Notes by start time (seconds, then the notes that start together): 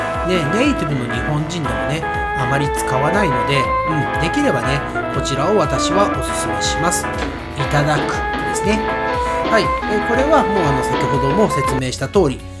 Already playing: G#1 A1 G#3 B3 E4
0.00 E3
0.34 D2 E3 G#3 B3 E4
0.71 muted clean electric guitar stroke
0.89 D2
1.09 E3 G#3 B3 E4
1.27 A1
1.46 muted clean electric guitar stroke
1.65 E3 A3 C4 E4
1.82 A1
2.02 G#4, muted clean electric guitar stroke
2.39 E2
2.60 A4
2.75 A1, muted clean electric guitar stroke
2.94 E3 A3 C4 E4
3.19 B4
3.31 A1 E3 A3 C4 E4
3.55 C5
3.69 muted clean electric guitar stroke
3.87 B1
3.91 G#4
4.06 E3 A3 C4 E4
4.25 E1
4.44 muted clean electric guitar stroke
4.62 E3 G#3 B3 E4
4.80 B1
4.95 F4
5.00 E4, muted clean electric guitar stroke
5.35 G#1
5.73 G#1 D4, muted clean electric guitar stroke
5.91 E3 G#3 B3 E4
6.12 E4
6.28 D2 E3 G#3 B3 E4
6.49 G#4
6.66 muted clean electric guitar stroke
6.85 D2
7.03 E3 G#3 B3 E4
7.21 A1, kick, open hi-hat, maracas
7.41 muted clean electric guitar stroke
7.59 E3 A3 C4 E4, open hi-hat, maracas
7.77 A1
7.96 G#4, muted clean electric guitar stroke, snare, open hi-hat, maracas
8.04 A4
8.13 G#4
8.33 E2, kick, open hi-hat, maracas
8.53 A4
8.70 A1, muted clean electric guitar stroke, kick, open hi-hat, maracas
8.88 E3 A3 C4 E4
9.07 B4, open hi-hat, maracas
9.25 A1 E3 A3 C4 E4
9.44 C5, snare, open hi-hat, maracas
9.63 muted clean electric guitar stroke
9.81 E2 G#4, open hi-hat, maracas
10.00 E3 A3 C4 E4
10.18 E1 A4, kick, open hi-hat, maracas
10.38 muted clean electric guitar stroke
10.55 E3 G#3 B3 E4, open hi-hat, maracas
10.75 B1
10.93 B4, muted clean electric guitar stroke, snare, open hi-hat, maracas
11.30 G#1, kick, open hi-hat, maracas
11.50 C5
11.67 G#1 A4, muted clean electric guitar stroke, kick, open hi-hat, maracas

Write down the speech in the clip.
ね、ネイティブの日本人でもねあまり使わないので、うん、できればねこちらを私はおすすめします。いただくですね。はい、えこれはもうあの先ほども説明した通り、